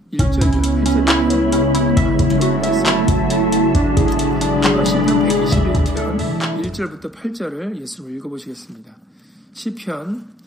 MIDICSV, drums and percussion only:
0, 0, Header, 1, 2, 480
1, 0, Start_track
1, 0, Tempo, 444444
1, 207, Time_signature, 4, 2, 24, 8
1, 10196, End_track
2, 0, Start_track
2, 0, Title_t, "Drums"
2, 207, Note_on_c, 9, 36, 125
2, 208, Note_on_c, 9, 42, 72
2, 315, Note_off_c, 9, 36, 0
2, 316, Note_off_c, 9, 42, 0
2, 447, Note_on_c, 9, 42, 69
2, 448, Note_on_c, 9, 36, 90
2, 555, Note_off_c, 9, 42, 0
2, 556, Note_off_c, 9, 36, 0
2, 568, Note_on_c, 9, 42, 40
2, 676, Note_off_c, 9, 42, 0
2, 687, Note_on_c, 9, 42, 73
2, 795, Note_off_c, 9, 42, 0
2, 926, Note_on_c, 9, 42, 64
2, 1034, Note_off_c, 9, 42, 0
2, 1167, Note_on_c, 9, 42, 65
2, 1172, Note_on_c, 9, 39, 114
2, 1275, Note_off_c, 9, 42, 0
2, 1280, Note_off_c, 9, 39, 0
2, 1407, Note_on_c, 9, 42, 77
2, 1515, Note_off_c, 9, 42, 0
2, 1646, Note_on_c, 9, 42, 69
2, 1754, Note_off_c, 9, 42, 0
2, 1886, Note_on_c, 9, 42, 70
2, 1994, Note_off_c, 9, 42, 0
2, 2127, Note_on_c, 9, 36, 121
2, 2127, Note_on_c, 9, 42, 74
2, 2235, Note_off_c, 9, 36, 0
2, 2235, Note_off_c, 9, 42, 0
2, 2367, Note_on_c, 9, 42, 70
2, 2368, Note_on_c, 9, 36, 91
2, 2475, Note_off_c, 9, 42, 0
2, 2476, Note_off_c, 9, 36, 0
2, 2487, Note_on_c, 9, 42, 41
2, 2595, Note_off_c, 9, 42, 0
2, 2607, Note_on_c, 9, 42, 72
2, 2715, Note_off_c, 9, 42, 0
2, 2846, Note_on_c, 9, 42, 65
2, 2954, Note_off_c, 9, 42, 0
2, 3087, Note_on_c, 9, 42, 67
2, 3092, Note_on_c, 9, 39, 116
2, 3195, Note_off_c, 9, 42, 0
2, 3200, Note_off_c, 9, 39, 0
2, 3328, Note_on_c, 9, 42, 76
2, 3330, Note_on_c, 9, 36, 96
2, 3436, Note_off_c, 9, 42, 0
2, 3438, Note_off_c, 9, 36, 0
2, 3567, Note_on_c, 9, 42, 66
2, 3675, Note_off_c, 9, 42, 0
2, 3806, Note_on_c, 9, 42, 72
2, 3914, Note_off_c, 9, 42, 0
2, 4047, Note_on_c, 9, 36, 120
2, 4047, Note_on_c, 9, 42, 72
2, 4155, Note_off_c, 9, 36, 0
2, 4155, Note_off_c, 9, 42, 0
2, 4287, Note_on_c, 9, 36, 91
2, 4287, Note_on_c, 9, 42, 69
2, 4395, Note_off_c, 9, 36, 0
2, 4395, Note_off_c, 9, 42, 0
2, 4407, Note_on_c, 9, 42, 42
2, 4515, Note_off_c, 9, 42, 0
2, 4526, Note_on_c, 9, 42, 70
2, 4634, Note_off_c, 9, 42, 0
2, 4765, Note_on_c, 9, 42, 67
2, 4873, Note_off_c, 9, 42, 0
2, 5007, Note_on_c, 9, 42, 66
2, 5011, Note_on_c, 9, 39, 116
2, 5115, Note_off_c, 9, 42, 0
2, 5119, Note_off_c, 9, 39, 0
2, 5247, Note_on_c, 9, 42, 80
2, 5355, Note_off_c, 9, 42, 0
2, 5486, Note_on_c, 9, 42, 69
2, 5594, Note_off_c, 9, 42, 0
2, 5725, Note_on_c, 9, 42, 72
2, 5833, Note_off_c, 9, 42, 0
2, 5966, Note_on_c, 9, 36, 117
2, 5967, Note_on_c, 9, 42, 68
2, 6074, Note_off_c, 9, 36, 0
2, 6075, Note_off_c, 9, 42, 0
2, 6206, Note_on_c, 9, 42, 43
2, 6207, Note_on_c, 9, 36, 89
2, 6314, Note_off_c, 9, 42, 0
2, 6315, Note_off_c, 9, 36, 0
2, 6327, Note_on_c, 9, 42, 67
2, 6435, Note_off_c, 9, 42, 0
2, 6446, Note_on_c, 9, 42, 73
2, 6554, Note_off_c, 9, 42, 0
2, 6685, Note_on_c, 9, 46, 52
2, 6793, Note_off_c, 9, 46, 0
2, 6927, Note_on_c, 9, 42, 63
2, 6932, Note_on_c, 9, 39, 112
2, 7035, Note_off_c, 9, 42, 0
2, 7040, Note_off_c, 9, 39, 0
2, 7167, Note_on_c, 9, 42, 79
2, 7169, Note_on_c, 9, 36, 93
2, 7275, Note_off_c, 9, 42, 0
2, 7277, Note_off_c, 9, 36, 0
2, 7406, Note_on_c, 9, 42, 65
2, 7514, Note_off_c, 9, 42, 0
2, 7646, Note_on_c, 9, 42, 74
2, 7647, Note_on_c, 9, 36, 95
2, 7754, Note_off_c, 9, 42, 0
2, 7755, Note_off_c, 9, 36, 0
2, 10196, End_track
0, 0, End_of_file